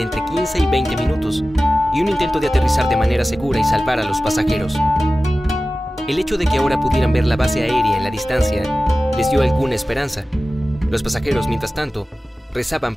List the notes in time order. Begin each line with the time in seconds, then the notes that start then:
Already playing: F#4
0.12 D4
0.37 D#4
0.57 D2 G4
0.85 D#4 F#4
0.97 D#4
1.05 D2
1.55 D2 D4
2.06 D#4
2.11 D4
2.21 D#4
2.43 C4
2.53 D2 D4
2.81 C4
3.02 D2 A#3
3.51 D2 D4
3.79 D#4
4.02 D4
4.26 D#4
4.47 D2 D#4
4.75 D4
4.96 D2 D#4
5.24 F#4
5.44 D2
5.49 F#4
5.98 D#4
6.43 D2 D4
6.51 D#4
6.59 D4
6.91 D2 D#4
7.40 D2
7.44 D#4
7.69 D4
7.93 A#3
8.17 C4
8.38 D2 D#4
8.64 D4
8.86 D2 C4
9.13 C4
9.35 D2 D4
10.33 D2
10.81 D2
11.31 D2 D4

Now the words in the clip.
entre 15 y 20 minutos y un intento de aterrizar de manera segura y salvar a los pasajeros. El hecho de que ahora pudieran ver la base aérea en la distancia les dio alguna esperanza. Los pasajeros, mientras tanto, rezaban